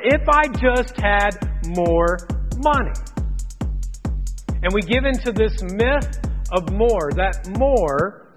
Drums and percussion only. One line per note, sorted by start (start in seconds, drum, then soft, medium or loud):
0.11 kick loud
0.11 closed hi-hat medium
0.33 closed hi-hat loud
0.44 closed hi-hat medium
0.54 kick loud
0.54 closed hi-hat medium
0.76 closed hi-hat medium
0.88 closed hi-hat medium
0.98 kick loud
0.98 closed hi-hat medium
1.20 closed hi-hat medium
1.31 closed hi-hat medium
1.42 kick loud
1.42 closed hi-hat medium
1.64 closed hi-hat medium
1.75 closed hi-hat medium
1.86 kick loud
1.86 closed hi-hat medium
2.08 closed hi-hat loud
2.19 closed hi-hat medium
2.30 kick loud
2.30 closed hi-hat medium
2.52 kick medium
2.52 closed hi-hat medium
2.63 closed hi-hat medium
2.73 kick loud
2.73 closed hi-hat medium
2.95 closed hi-hat medium
3.07 closed hi-hat medium
3.17 kick loud
3.17 closed hi-hat medium
3.39 closed hi-hat medium
3.50 closed hi-hat medium
3.61 kick loud
3.61 closed hi-hat medium
3.83 closed hi-hat medium
3.94 closed hi-hat medium
4.05 kick loud
4.05 closed hi-hat medium
4.27 closed hi-hat medium
4.38 closed hi-hat medium
4.49 kick loud
4.49 closed hi-hat medium
4.71 closed hi-hat medium
4.82 closed hi-hat medium
4.92 kick loud
4.92 closed hi-hat medium
5.14 closed hi-hat medium
5.25 closed hi-hat medium
5.36 kick loud
5.36 closed hi-hat medium
5.58 closed hi-hat medium
5.69 closed hi-hat medium
5.80 kick loud
5.80 closed hi-hat medium
6.02 kick medium
6.02 closed hi-hat medium
6.13 closed hi-hat medium
6.24 kick loud
6.24 closed hi-hat medium
6.46 closed hi-hat medium
6.57 closed hi-hat medium
6.68 kick loud
6.68 closed hi-hat medium
6.89 closed hi-hat medium
7.01 closed hi-hat medium
7.11 kick loud
7.11 closed hi-hat medium
7.33 closed hi-hat medium
7.44 closed hi-hat medium
7.55 kick loud
7.55 closed hi-hat medium
7.77 closed hi-hat medium
7.88 closed hi-hat medium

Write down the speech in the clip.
if I just had more money. And we give into this myth of more, that more